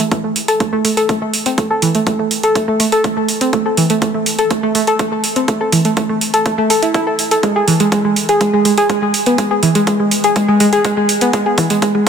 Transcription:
0.11 0.21 A3 medium
0.11 kick loud
0.11 closed hi-hat medium
0.24 0.33 A3 medium
0.36 open hi-hat loud
0.48 0.60 A4 loud
0.48 closed hi-hat medium
0.60 0.70 A3 medium
0.60 kick loud
0.60 closed hi-hat medium
0.73 0.84 A3 loud
0.85 0.91 A3 loud
0.85 open hi-hat loud
0.97 1.07 A4 loud
0.97 closed hi-hat medium
1.09 1.19 A3 medium
1.09 kick loud
1.09 closed hi-hat medium
1.22 1.31 A3 medium
1.34 open hi-hat loud
1.46 1.55 C4 medium
1.46 closed hi-hat medium
1.58 1.68 A3 medium
1.58 kick loud
1.58 closed hi-hat medium
1.70 1.82 A4 medium
1.82 1.88 E3 loud
1.82 open hi-hat loud
1.95 2.00 A3 medium
1.95 closed hi-hat medium
2.07 2.17 A3 medium
2.07 kick loud
2.07 closed hi-hat medium
2.19 2.29 A3 medium
2.31 open hi-hat loud
2.43 2.55 A4 loud
2.43 closed hi-hat medium
2.55 2.65 A3 medium
2.55 kick loud
2.55 closed hi-hat medium
2.68 2.79 A3 loud
2.80 2.86 A3 loud
2.80 open hi-hat loud
2.92 3.02 A4 loud
2.92 closed hi-hat medium
3.04 3.14 A3 medium
3.04 kick loud
3.04 closed hi-hat medium
3.17 3.26 A3 medium
3.29 open hi-hat loud
3.41 3.51 C4 medium
3.41 closed hi-hat medium
3.53 3.63 A3 medium
3.53 kick loud
3.53 closed hi-hat medium
3.66 3.77 A4 medium
3.77 3.83 E3 loud
3.77 open hi-hat loud
3.90 3.96 A3 medium
3.90 closed hi-hat medium
4.02 4.12 A3 medium
4.02 kick loud
4.02 closed hi-hat medium
4.14 4.24 A3 medium
4.26 open hi-hat loud
4.39 4.50 A4 loud
4.39 closed hi-hat medium
4.51 4.60 A3 medium
4.51 kick loud
4.51 closed hi-hat medium
4.63 4.74 A3 loud
4.75 4.81 A3 loud
4.75 open hi-hat loud
4.87 4.97 A4 loud
4.87 closed hi-hat medium
4.99 5.09 A3 medium
4.99 kick loud
4.99 closed hi-hat medium
5.12 5.21 A3 medium
5.24 open hi-hat loud
5.36 5.46 C4 medium
5.36 closed hi-hat medium
5.48 5.58 A3 medium
5.48 kick loud
5.48 closed hi-hat medium
5.61 5.72 A4 medium
5.72 5.78 E3 loud
5.72 open hi-hat loud
5.85 5.91 A3 medium
5.85 closed hi-hat medium
5.97 6.07 A3 medium
5.97 kick loud
5.97 closed hi-hat medium
6.09 6.19 A3 medium
6.21 open hi-hat loud
6.34 6.45 A4 loud
6.34 closed hi-hat medium
6.46 6.56 A3 medium
6.46 kick loud
6.46 closed hi-hat medium
6.58 6.69 A3 loud
6.70 6.80 A4 medium
6.70 open hi-hat loud
6.82 6.93 E4 medium
6.82 closed hi-hat medium
6.94 7.06 E4 loud
6.94 kick loud
6.94 closed hi-hat medium
7.07 7.16 A4 medium
7.19 open hi-hat loud
7.31 7.41 A4 medium
7.31 closed hi-hat medium
7.43 7.53 G#3 medium
7.43 kick loud
7.43 closed hi-hat medium
7.56 7.67 G#4 medium
7.68 7.74 E3 loud
7.68 open hi-hat loud
7.80 7.86 G#3 medium
7.80 closed hi-hat medium
7.92 8.02 G#3 medium
7.92 kick loud
7.92 closed hi-hat soft
8.05 8.14 G#3 medium
8.16 open hi-hat loud
8.29 8.40 G#4 loud
8.29 closed hi-hat medium
8.41 8.51 G#3 medium
8.41 kick loud
8.41 closed hi-hat medium
8.53 8.64 G#3 loud
8.65 8.71 G#3 loud
8.65 open hi-hat loud
8.78 8.87 G#4 loud
8.78 closed hi-hat medium
8.90 8.99 G#3 medium
8.90 kick loud
8.90 closed hi-hat medium
9.02 9.12 G#3 medium
9.14 open hi-hat loud
9.26 9.36 B3 medium
9.26 closed hi-hat medium
9.38 9.48 G#3 medium
9.38 kick loud
9.38 closed hi-hat medium
9.51 9.62 G#4 medium
9.63 9.69 E3 loud
9.63 open hi-hat loud
9.75 9.81 G#3 medium
9.75 closed hi-hat medium
9.87 9.97 G#3 medium
9.87 kick loud
9.87 closed hi-hat medium
10.00 10.09 G#3 medium
10.11 open hi-hat loud
10.24 10.35 G#4 loud
10.24 closed hi-hat medium
10.36 10.46 G#3 medium
10.36 kick medium
10.36 closed hi-hat medium
10.48 10.59 G#3 loud
10.60 10.66 G#3 loud
10.60 open hi-hat loud
10.73 10.82 G#4 loud
10.73 closed hi-hat soft
10.85 10.95 G#3 medium
10.85 kick loud
10.85 closed hi-hat medium
10.97 11.07 G#3 medium
11.09 open hi-hat loud
11.21 11.31 B3 medium
11.21 closed hi-hat medium
11.33 11.43 G#3 medium
11.33 kick loud
11.33 closed hi-hat medium
11.46 11.57 G#4 medium
11.58 11.64 E3 loud
11.58 kick loud
11.58 open hi-hat loud
11.70 11.76 G#3 medium
11.70 closed hi-hat medium
11.82 11.92 G#3 medium
11.82 kick loud
11.82 closed hi-hat medium
11.95 12.04 G#3 medium

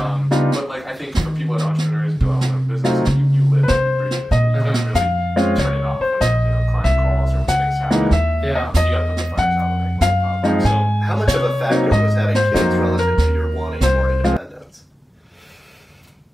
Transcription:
0.00 0.48 C#3 medium
0.31 0.49 G3 medium
0.31 0.49 B3 medium
0.31 0.49 D4 medium
0.31 0.49 D#4 medium
0.31 0.50 F4 medium
0.31 snare soft
0.52 brush sweep soft
0.52 snare soft
1.15 2.17 D#3 medium
1.15 snare medium
1.58 snare soft
1.78 brush sweep soft
1.78 snare soft
2.21 3.00 C3 medium
2.41 snare medium
2.84 3.02 F#3 medium
2.84 3.02 A3 medium
2.84 3.02 C4 medium
2.84 3.02 D#4 medium
2.84 3.02 F4 medium
2.84 snare soft
3.05 3.64 C#3 loud
3.05 brush sweep medium
3.05 snare soft
3.63 3.67 B4 medium
3.68 4.18 C3 medium
3.68 4.27 C5 medium
3.68 snare medium
4.11 snare soft
4.31 4.92 A#2 medium
4.31 4.96 D#5 medium
4.31 brush sweep soft
4.31 kick soft
4.31 snare soft
4.74 snare medium
4.94 5.55 F2 medium
4.94 5.60 F5 medium
4.94 kick soft
4.94 snare medium
4.94 hi-hat pedal medium
5.36 5.55 G#3 medium
5.36 5.55 C4 medium
5.36 5.55 C#4 medium
5.36 5.55 F4 medium
5.36 snare soft
5.58 5.97 C#2 medium
5.58 6.02 C#5 medium
5.58 brush sweep soft
5.58 kick soft
5.58 snare soft
6.00 6.22 C5 medium
6.00 muted upright bass stroke soft
6.21 6.82 A#1 medium
6.21 6.86 D#5 medium
6.21 kick soft
6.21 snare medium
6.21 hi-hat pedal medium
6.84 7.45 C2 medium
6.84 7.43 E5 medium
6.84 brush sweep soft
6.84 kick soft
6.84 snare soft
7.48 8.09 C#2 medium
7.48 8.13 F#5 medium
7.48 kick soft
7.48 snare medium
7.48 hi-hat pedal soft
7.91 8.09 E3 medium
7.91 8.09 G#3 medium
7.91 8.09 A#3 medium
7.91 8.09 D#4 medium
7.91 snare soft
8.11 8.72 D#2 medium
8.11 8.51 E5 medium
8.11 brush sweep soft
8.11 kick soft
8.11 snare soft
8.55 8.60 D#5 medium
8.74 9.35 E2 medium
8.74 9.34 D#5 medium
8.74 kick soft
8.74 snare medium
8.74 hi-hat pedal medium
9.17 snare soft
9.37 9.99 F2 medium
9.37 10.03 F#5 medium
9.37 brush sweep soft
9.37 kick soft
9.37 snare soft
10.01 10.62 F#2 medium
10.01 10.66 F5 medium
10.01 kick soft
10.01 snare medium
10.01 hi-hat pedal medium
10.43 10.62 F3 medium
10.43 10.62 G#3 medium
10.43 10.62 C4 medium
10.43 10.62 D#4 medium
10.43 snare soft
10.64 11.25 G#2 medium
10.64 11.30 G#5 medium
10.64 brush sweep soft
10.64 kick soft
10.64 snare soft
11.27 11.89 C3 medium
11.27 11.93 C#5 medium
11.27 kick soft
11.27 snare medium
11.27 hi-hat pedal medium
11.70 11.88 F#3 medium
11.70 11.89 A#3 medium
11.70 11.89 C4 medium
11.70 11.89 D#4 medium
11.70 snare soft
11.91 12.52 G#2 medium
11.91 12.31 D#5 medium
11.91 brush sweep soft
11.91 kick soft
11.91 snare soft
12.35 12.54 C5 medium
12.35 snare medium
12.54 13.16 F2 medium
12.54 12.92 F#3 medium
12.54 12.92 A#3 medium
12.54 12.93 C4 medium
12.54 12.92 D#4 medium
12.54 12.99 C5 medium
12.54 kick soft
12.54 snare medium
12.54 hi-hat pedal soft
12.97 13.78 A#4 medium
12.97 snare soft
13.18 13.79 D#2 medium
13.18 brush sweep soft
13.18 kick soft
13.18 snare soft
13.81 14.37 C2 medium
13.81 14.37 C5 medium
13.81 kick soft
13.81 snare medium
13.81 hi-hat pedal medium
14.24 14.37 F3 medium
14.24 14.37 G#3 medium
14.24 14.37 C4 medium
14.24 14.37 F4 medium
14.24 snare soft

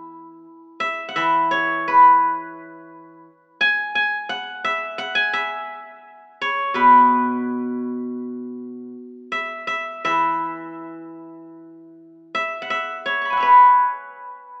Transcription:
0.00 0.44 E3 medium
0.00 1.76 E4 soft
0.00 0.14 G#4 medium
0.80 1.15 E5 medium
1.09 2.69 F#5 medium
1.16 3.26 E3 medium
1.16 2.88 E5 medium
1.51 3.42 C#5 medium
1.88 3.92 B4 medium
3.61 3.95 G#5 medium
3.95 5.15 G#5 medium
4.29 4.98 F#5 medium
4.64 5.33 E5 medium
4.98 6.59 F#5 medium
5.15 6.65 G#5 medium
5.33 7.06 E5 medium
6.41 8.32 C#5 medium
6.74 8.92 B2 medium
6.74 8.80 B4 medium
9.32 9.67 E5 medium
9.67 10.04 E5 medium
10.05 12.31 E3 soft
10.05 11.77 E5 medium
12.35 12.70 E5 medium
12.62 13.32 F#5 medium
12.70 13.37 E5 medium
13.06 13.40 C#5 medium
13.22 14.60 B5 soft
13.22 14.47 C#6 soft
13.30 14.60 F#5 soft
13.30 14.60 G#5 soft
13.37 14.60 C#5 soft
13.37 14.60 E5 soft
13.43 14.60 B4 medium

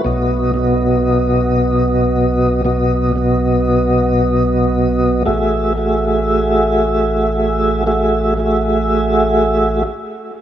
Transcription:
0.04 5.23 B1 medium
0.04 0.51 B2 medium
0.04 0.51 B3 medium
0.04 0.51 F#4 medium
0.04 0.52 D#5 medium
0.54 2.61 B2 medium
0.54 2.62 B3 medium
0.54 2.62 F#4 medium
0.54 2.62 D#5 medium
2.65 3.12 B2 medium
2.65 3.12 B3 medium
2.65 3.12 F#4 medium
2.65 3.12 D#5 medium
3.16 5.22 B2 medium
3.16 5.23 B3 medium
3.16 5.23 F#4 medium
3.16 5.23 D#5 medium
5.26 9.83 A1 medium
5.26 5.73 A3 medium
5.26 5.73 F#4 medium
5.26 5.73 G#4 medium
5.26 5.73 E5 medium
5.77 7.83 A3 medium
5.77 7.84 F#4 medium
5.77 7.84 G#4 medium
5.77 7.84 E5 medium
7.86 8.34 A3 medium
7.86 8.34 F#4 medium
7.86 8.34 G#4 medium
7.86 8.34 E5 medium
8.37 9.82 A3 medium
8.37 9.82 F#4 medium
8.37 9.83 G#4 medium
8.37 9.83 E5 medium

